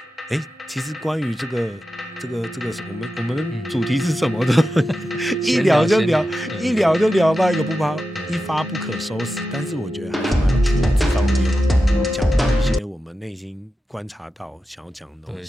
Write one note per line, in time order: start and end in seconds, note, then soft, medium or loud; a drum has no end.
0.00 10.27 G#3 medium
0.00 10.27 F4 medium
0.00 1.98 C5 medium
0.18 struck metal medium
0.35 struck metal soft
0.60 struck metal soft
0.77 struck metal medium
0.95 struck metal soft
1.22 struck metal soft
1.39 struck metal medium
1.57 struck metal soft
1.82 struck metal soft
1.87 struck metal soft
1.93 struck metal soft
1.99 4.75 F5 medium
1.99 struck metal medium
2.16 struck metal soft
2.44 struck metal soft
2.61 struck metal medium
2.78 struck metal soft
3.03 struck metal soft
3.17 struck metal medium
3.38 struck metal soft
3.65 struck metal soft
3.82 struck metal medium
4.00 struck metal soft
4.24 struck metal soft
4.42 struck metal medium
4.59 struck metal soft
4.76 7.53 C5 medium
4.93 struck metal soft
5.11 struck metal medium
5.28 struck metal soft
5.55 struck metal soft
5.73 struck metal medium
5.90 struck metal soft
6.15 struck metal medium
6.32 struck metal medium
6.50 struck metal soft
6.77 struck metal soft
6.95 struck metal medium
7.12 struck metal soft
7.36 struck metal soft
7.42 struck metal soft
7.48 struck metal soft
7.53 10.30 G#4 medium
7.53 struck metal medium
7.71 struck metal medium
7.98 struck metal soft
8.16 struck metal medium
8.33 struck metal medium
8.58 struck metal medium
8.75 struck metal medium
8.92 struck metal medium
9.20 struck metal medium
9.37 struck metal medium
9.54 struck metal soft
10.14 snare medium
10.24 snare medium
10.31 10.99 F1 medium
10.31 12.79 G#3 medium
10.31 12.79 F4 medium
10.31 12.79 C5 medium
10.31 kick loud
10.31 closed hi-hat medium
10.49 struck metal medium
10.49 shaker soft
10.66 closed hi-hat medium
10.66 struck metal medium
10.76 shaker soft
10.83 kick loud
10.83 closed hi-hat soft
10.83 struck metal medium
11.00 12.03 C2 loud
11.00 snare loud
11.00 closed hi-hat medium
11.11 struck metal medium
11.18 closed hi-hat soft
11.28 struck metal medium
11.35 closed hi-hat medium
11.45 struck metal soft
11.49 closed hi-hat soft
11.49 struck metal soft
11.53 struck metal soft
11.58 struck metal soft
11.63 shaker soft
11.70 kick loud
11.70 closed hi-hat medium
11.70 struck metal medium
11.87 struck metal medium
12.05 closed hi-hat medium
12.05 struck metal medium
12.15 shaker soft
12.22 12.73 F1 loud
12.22 kick loud
12.22 closed hi-hat soft
12.32 struck metal medium
12.39 snare loud
12.39 closed hi-hat medium
12.49 struck metal medium
12.67 struck metal medium
12.74 12.79 G1 loud
12.74 closed hi-hat medium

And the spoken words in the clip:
哎，其实关于这个这个这个是，我们我们的嗯主题是什么 的？一聊就闲聊，对一聊就聊到一个不发一发不可收拾。但是我觉得还是蛮有趣的，至少我们有讲到一些我们内心观察到想要讲的东对，西。